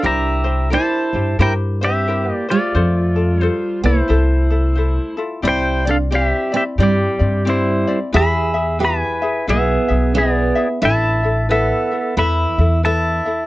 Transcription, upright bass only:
X:1
M:4/4
L:1/8
Q:"Swing" 1/4=89
K:F
V:1 name="Upright bass" clef=bass
C,,3 G,, G,,4 | F,,3 C,, C,,4 | [K:C] C,,4 G,, G,,3 | E,,4 B,,, B,,,3 |
A,,,4 E,, E,,3 |]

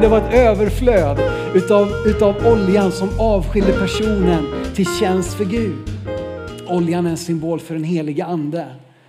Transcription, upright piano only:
X:1
M:4/4
L:1/8
Q:"Swing" 1/4=196
K:Bbmix
V:1 name="Upright piano"
[E,A,DG]2 z4 z [F,B,EA]- | [F,B,EA]2 z4 z [F,B,EA]- | [F,B,EA]2 z4 z [G,CFB] | z3 [F,B,EA] z [G,CFB] z2 |
z6 z [F,B,EA] | [F,B,EA]4- [F,B,EA] z3 | z [A,DGc] z4 [F,B,EA] z |]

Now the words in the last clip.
Det var ett överflöd utav, utav oljan som avskilde personen till tjänst för Gud. Oljan är en symbol för den heliga ande.